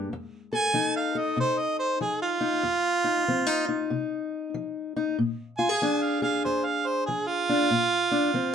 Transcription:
Already playing: steel-string acoustic guitar G2
0.13 steel-string acoustic guitar F2
0.53 steel-string acoustic guitar A4, harmonica G#5
0.74 steel-string acoustic guitar F3 D#4
0.96 harmonica F5
1.15 steel-string acoustic guitar A4, harmonica D#5
1.37 steel-string acoustic guitar C3, harmonica C5
1.60 harmonica D#5
1.79 harmonica C5
2.01 steel-string acoustic guitar F3, harmonica G#4
2.22 harmonica F4
2.41 steel-string acoustic guitar D#4
2.63 steel-string acoustic guitar F2
3.04 steel-string acoustic guitar D#4
3.28 steel-string acoustic guitar F3 C4
3.46 steel-string acoustic guitar D#4
3.69 steel-string acoustic guitar D#4
3.90 steel-string acoustic guitar C3
4.54 steel-string acoustic guitar F3
4.96 steel-string acoustic guitar D#4
5.18 steel-string acoustic guitar A#2
5.58 steel-string acoustic guitar F4, harmonica G#5
5.69 steel-string acoustic guitar G#4
5.82 steel-string acoustic guitar F3 D4
6.02 harmonica F5
6.22 steel-string acoustic guitar G#4, harmonica F5
6.45 steel-string acoustic guitar F2, harmonica C5
6.65 harmonica F5
6.87 harmonica C5
7.06 steel-string acoustic guitar F3, harmonica G#4
7.28 harmonica F4
7.49 steel-string acoustic guitar D4
7.70 steel-string acoustic guitar A#2
8.11 steel-string acoustic guitar D4
8.34 steel-string acoustic guitar F3 C4

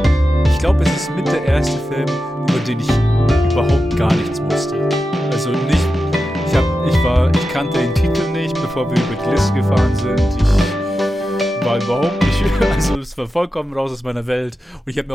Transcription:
Already playing: harp A3 G4 D5, ambient pad D6
0.04 upright bass D2, tine electric piano D3 C4 F4 D5, harp D4, ambient pad C5 F5 A5, clean electric guitar C5, kick, open hi-hat
0.45 clean electric guitar A4, kick, open hi-hat
0.67 upright bass D2, harp D4
0.85 clean electric guitar A4, snare, open hi-hat
1.07 harp D4
1.25 tine electric piano D3 C4 F4 D5, open hi-hat
1.48 harp G4, kick
1.67 open hi-hat
2.07 harp D5, open hi-hat
2.48 harp D4, snare, open hi-hat
2.88 upright bass A1, tine electric piano D3 C4 F4 D5, harp A3, clean electric guitar G4, open hi-hat
3.28 upright bass E2, tine electric piano D3 G4 D5 E5, harp D4, clean electric guitar F4, ambient pad G4 E5 G5, kick, open hi-hat
3.50 closed hi-hat
3.69 kick, open hi-hat
3.91 upright bass E2, harp D4, closed hi-hat
4.10 snare, open hi-hat
4.31 harp D4
4.49 tine electric piano D3 G4 D5 E5, open hi-hat
4.72 harp G4
4.91 clean electric guitar G4, open hi-hat
5.13 snare
5.32 harp D5, open hi-hat
5.54 snare
5.72 upright bass E2, harp D4, snare, open hi-hat
5.94 snare
6.12 tine electric piano E3 E4 G4 D5, harp A3, clean electric guitar B4, snare, open hi-hat
6.35 snare
6.52 upright bass E2, tine electric piano E3 E4 G4 D5, harp D4, clean electric guitar C5, kick, open hi-hat
6.94 clean electric guitar B4, kick, open hi-hat
7.15 upright bass E2, harp D4
7.34 clean electric guitar B4, snare, open hi-hat
7.55 harp D4
7.74 tine electric piano E3 E4 G4 D5, open hi-hat
7.96 harp G4, kick
8.15 open hi-hat
8.55 harp D5, open hi-hat
8.96 harp D4, snare, open hi-hat
9.17 tine electric piano E3 E4 G4 D5
9.36 upright bass G2, tine electric piano E3 E4 G4 B4, harp A3, open hi-hat
9.76 upright bass G1, tine electric piano G3 G4 B4 D5, harp D4, ambient pad D5, kick, open hi-hat
9.99 closed hi-hat
10.18 kick, open hi-hat
10.39 upright bass G1, harp D4, closed hi-hat
10.58 clean electric guitar D5, snare, open hi-hat
10.80 harp D4
10.98 tine electric piano G3 G4 B4 D5, open hi-hat
11.21 harp G4
11.40 clean electric guitar D5, open hi-hat
11.62 snare
11.80 harp D5, open hi-hat
12.03 snare
12.21 upright bass G1, harp D4, clean electric guitar B4, snare, open hi-hat
12.44 snare
12.61 tine electric piano G3 G4 B4 D5, harp A3, clean electric guitar A4, snare, open hi-hat
12.84 snare

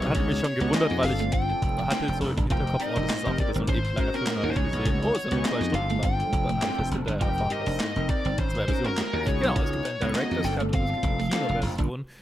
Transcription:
Already playing: analog polysynth B3 D#4 F#4 G#4, lead electric guitar C#5
0.02 slap bass B1, closed hi-hat
0.15 slap bass C#2, clean electric guitar C#4, kick, closed hi-hat
0.32 closed hi-hat
0.44 muted clean electric guitar stroke, closed hi-hat
0.60 slap bass C#2, analog polysynth B3 D#4 F#4 G4, clean electric guitar B3, closed hi-hat
0.68 analog polysynth G#4
0.74 clean electric guitar C#4, lead electric guitar D#5, snare, clap, closed hi-hat
0.90 slap bass F2, muted clean electric guitar stroke, closed hi-hat
1.03 slap bass G1, analog polysynth C4 D4 F4 A4, lead electric guitar F5, open hi-hat
1.19 clean electric guitar A3, closed hi-hat
1.32 clean electric guitar C4, lead electric guitar G5, kick, closed hi-hat
1.50 muted clean electric guitar stroke
1.62 slap bass F1, kick, closed hi-hat
1.79 clean electric guitar A3, closed hi-hat
1.91 analog polysynth C4 D4 F4 A4, clean electric guitar C4, snare, clap, closed hi-hat
2.08 slap bass F1, muted clean electric guitar stroke, closed hi-hat
2.21 slap bass F1, open hi-hat
2.38 slap bass G1, clean electric guitar D4, kick, closed hi-hat
2.50 slap bass F1, analog polysynth C4 D#4 G4 A#4, clean electric guitar F4, lead electric guitar G5, kick, closed hi-hat
2.67 closed hi-hat
2.79 analog polysynth C4 D#4 G4 A#4, lead electric guitar D#5, muted clean electric guitar stroke, closed hi-hat
2.96 slap bass F1, clean electric guitar D4, closed hi-hat
3.09 clean electric guitar D#4, snare, clap, closed hi-hat
3.25 slap bass F1, analog polysynth C4 D#4 G4 A#4, muted clean electric guitar stroke, closed hi-hat
3.38 lead electric guitar D5, kick, closed hi-hat
3.54 slap bass G1, clean electric guitar C4, closed hi-hat
3.67 slap bass G#1, clean electric guitar C#4, lead electric guitar C5, kick, closed hi-hat
3.85 closed hi-hat
3.97 analog polysynth C#4 D#4 F#4 A#4, muted clean electric guitar stroke, kick, closed hi-hat
4.14 clean electric guitar C4, analog polysynth C#4 D#4 F#4 A#4, lead electric guitar A#4, closed hi-hat
4.27 muted clean electric guitar stroke, snare, clap, closed hi-hat
4.43 slap bass D#2, analog polysynth C#4 D#4 F#4 A#4, clean electric guitar D#4
4.50 lead electric guitar C5
4.56 slap bass C#2, analog polysynth B3 D#4 F#4 G#4, clean electric guitar C#4, lead electric guitar C#5, kick, closed hi-hat
4.73 slap bass B1, closed hi-hat
4.86 slap bass C#2, clean electric guitar C#4, kick, closed hi-hat
5.03 closed hi-hat
5.15 muted clean electric guitar stroke, closed hi-hat
5.31 slap bass C#2, analog polysynth B3 D#4 F#4 G4, clean electric guitar B3, closed hi-hat
5.38 analog polysynth G#4
5.45 clean electric guitar C#4, lead electric guitar D#5, snare, clap, closed hi-hat
5.61 slap bass F2, muted clean electric guitar stroke, closed hi-hat
5.73 slap bass G1, analog polysynth C4 D4 F4 A4, lead electric guitar F5, closed hi-hat
5.90 clean electric guitar A3, closed hi-hat
6.03 clean electric guitar C4, lead electric guitar G5, kick, closed hi-hat
6.20 muted clean electric guitar stroke, closed hi-hat
6.33 slap bass F1, kick, closed hi-hat
6.49 clean electric guitar A3, closed hi-hat
6.62 analog polysynth C4 D4 F4 A4, clean electric guitar C4, snare, clap, closed hi-hat
6.78 slap bass F1, muted clean electric guitar stroke
6.91 slap bass F1, closed hi-hat
7.08 slap bass G1, clean electric guitar D4, closed hi-hat
7.21 slap bass F1, analog polysynth C4 D#4 G4 A#4, clean electric guitar F4, lead electric guitar G5, kick, closed hi-hat
7.38 closed hi-hat
7.50 analog polysynth C4 D#4 G4 A#4, lead electric guitar D#5, muted clean electric guitar stroke, closed hi-hat
7.66 slap bass F1, clean electric guitar D4, closed hi-hat
7.80 clean electric guitar D#4, snare, clap, closed hi-hat
7.96 slap bass F1, analog polysynth C4 D#4 G4 A#4, muted clean electric guitar stroke, closed hi-hat
8.09 lead electric guitar D5, kick, closed hi-hat
8.25 slap bass G1, clean electric guitar C4, closed hi-hat
8.38 slap bass G#1, clean electric guitar C#4, lead electric guitar C5, kick, closed hi-hat
8.55 closed hi-hat
8.68 analog polysynth C#4 D#4 F#4 A#4, muted clean electric guitar stroke, kick, closed hi-hat
8.84 clean electric guitar C4, analog polysynth C#4 D#4 F#4 A#4, lead electric guitar A#4, closed hi-hat
8.98 muted clean electric guitar stroke, snare, clap, closed hi-hat
9.13 slap bass D#2, analog polysynth C#4 D#4 F#4 A#4, clean electric guitar D#4
9.26 slap bass C#2, analog polysynth B3 D#4 F#4 G#4, clean electric guitar C#4, lead electric guitar C#5, kick, closed hi-hat
9.43 slap bass B1, closed hi-hat
9.56 slap bass C#2, clean electric guitar C#4, kick, closed hi-hat
9.73 closed hi-hat
9.85 muted clean electric guitar stroke, closed hi-hat
10.01 slap bass C#2, clean electric guitar B3, analog polysynth B3 D#4 F#4 G#4, closed hi-hat
10.15 clean electric guitar C#4, lead electric guitar D#5, snare, clap, closed hi-hat
10.31 slap bass F2, muted clean electric guitar stroke, closed hi-hat
10.44 slap bass G1, analog polysynth C4 D4 F4 A4, lead electric guitar G5, open hi-hat
10.60 clean electric guitar A3, closed hi-hat
10.73 clean electric guitar C4, lead electric guitar F5, kick, closed hi-hat
10.90 muted clean electric guitar stroke
11.03 slap bass F1, kick, closed hi-hat
11.20 clean electric guitar A3, closed hi-hat
11.32 analog polysynth C4 D4 F4 A4, clean electric guitar C4, snare, clap, closed hi-hat
11.49 slap bass F1, muted clean electric guitar stroke, closed hi-hat
11.62 slap bass F1, open hi-hat
11.78 slap bass G1, clean electric guitar D4, kick, closed hi-hat

